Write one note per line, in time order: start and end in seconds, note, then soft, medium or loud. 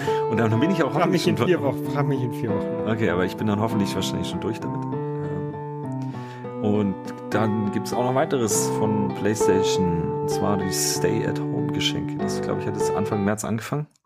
0.03 1.23 D3 medium
0.03 0.51 A4 loud
0.34 0.64 B3 soft
0.52 1.26 E4 medium
0.65 0.94 B3 soft
0.95 2.48 F#4 medium
1.24 2.14 D3 medium
1.55 2.44 D4 soft
1.85 2.16 C3 medium
2.15 2.47 D3 medium
2.48 3.71 E2 medium
2.48 3.67 G3 medium
2.48 2.78 B3 medium
2.48 3.68 E4 medium
2.48 3.68 B4 medium
2.79 3.67 B3 medium
3.07 3.38 A2 medium
3.39 3.69 B2 medium
3.70 4.31 C3 medium
3.70 4.89 E3 medium
3.70 4.01 G3 medium
3.70 4.90 E4 medium
3.70 4.90 G4 medium
4.02 4.93 G3 medium
4.31 4.61 B2 medium
4.61 4.92 C3 medium
4.92 5.52 D3 medium
5.24 6.10 D4 medium
5.53 5.84 D3 medium
5.83 6.13 C3 medium
6.13 7.30 B2 medium
6.44 7.04 B3 medium
6.74 7.31 D4 medium
7.06 7.31 B3 medium
7.32 8.51 B2 medium
7.32 7.92 F#4 loud
7.64 8.22 G3 soft
7.92 8.50 G4 loud
8.24 8.53 G3 soft
8.51 9.14 C3 medium
8.51 9.71 E3 soft
8.51 8.84 G3 soft
8.51 9.09 A4 loud
8.85 11.27 G3 soft
9.09 9.40 G4 medium
9.15 9.44 B2 medium
9.40 9.74 C3 medium
9.40 10.94 A4 loud
9.74 10.94 D3 medium
10.31 10.60 G4 medium
10.61 11.88 F#4 medium
10.95 12.20 D3 medium
11.27 12.16 D4 soft
11.58 12.16 A4 soft
11.89 12.16 F#4 soft
12.19 13.28 G2 medium
12.19 12.49 D3 soft
12.19 13.28 B3 soft
12.19 13.28 F#4 medium
12.50 13.28 D3 medium
12.80 13.11 A4 loud
13.11 13.28 G4 loud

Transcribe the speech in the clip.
Und dann bin ich auch Frag mich in schon- vier Wochen. Frag mich in vier Wochen. Okay, aber ich bin dann hoffentlich wahrscheinlich schon durch damit. Ähm, und dann gibt's auch noch weiteres von PlayStation, und zwar die Stay-at-Home-Geschenke. Das, glaube ich, hat jetzt Anfang März angefangen.